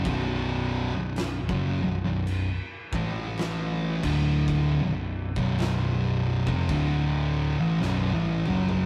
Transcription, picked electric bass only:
X:1
M:4/4
L:1/16
Q:"Swing" 1/4=54
K:Bm
V:1 name="Picked electric bass" clef=bass
B,,,,3 B,,,,2 F,,, B,,,, B,,,,2 z A,,,4 D,,,2- | D,,, B,,,,2 B,,,,4 ^E,,, D,,,3 A,,, B,,,, A,,, F,,,2 |]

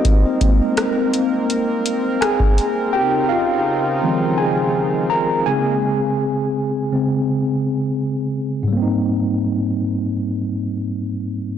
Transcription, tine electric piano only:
X:1
M:4/4
L:1/8
Q:1/4=83
K:Ab
V:1 name="Tine electric piano"
[Ee]6 [Aa]2 | [Gg] [Ff]3 [Aa]2 [Bb] [Aa]- | [Aa]6 z2 | [A,,G,B,CE]8 |]
V:2 name="Tine electric piano" clef=bass
[G,B,C] [A,B,C]6- [A,B,C] | z3 [E,F,A,C]4 [D,A,C]- | [D,A,C]3 [D,A,C] z4 | z8 |]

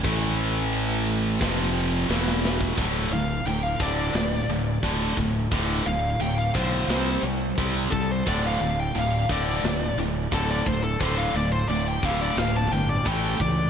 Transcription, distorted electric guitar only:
X:1
M:4/4
L:1/8
Q:1/4=88
K:Dm
V:1 name="Distorted electric guitar" clef=bass
[A,,E,A,]4 [F,,C,F,]2 [E,,=B,,E,]2 | [D,,A,,D,] [D,,A,,] [D,,A,,] [D,,A,,D,] [D,,A,,] [D,,A,,] [D,,A,,D,] [D,,A,,] | [D,,A,,D,] [D,,A,,] [D,,A,,] [D,,A,,D,] [C,G,C] [C,G,] [C,G,C] [C,G,] | [D,,A,,D,] [D,,A,,] [D,,A,,] [D,,A,,D,] [D,,A,,] [D,,A,,] [D,,A,,D,] [D,,A,,] |
[D,,A,,D,] [D,,A,,] [D,,A,,] [D,,A,,D,] [D,,A,,] [D,,A,,] [A,,E,A,] [A,,E,] |]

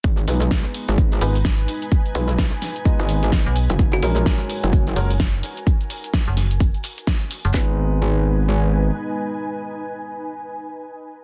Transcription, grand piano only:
X:1
M:4/4
L:1/8
Q:"Swing 16ths" 1/4=128
K:G#m
V:1 name="Grand piano"
z [G,B,DB]4 [G,B,DB] z2 | z [G,B,DB] z2 [G,B,Dd]4 | z [G,CFA]4 [G,CFA] z2 | z8 |
[G,B,DB]8- | [G,B,DB]8 |]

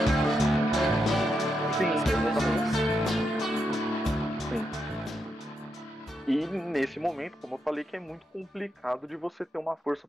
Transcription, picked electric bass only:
X:1
M:6/8
L:1/16
Q:3/8=60
K:D
V:1 name="Picked electric bass" clef=bass
D,, z D,, z D,, A,,,2 z4 z | D,, z D,, z D,, A,,,2 z4 z | D,, z D,, z D,, A,,,2 z4 z | D,, z D,, z D,, A,,,2 z4 z |
D,, z D,, z D,, A,,,2 z4 z |]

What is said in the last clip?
Uhum. Para identificação Sim, de pessoas. Sim. E nesse momento, como eu falei, que é muito complicado de você ter uma força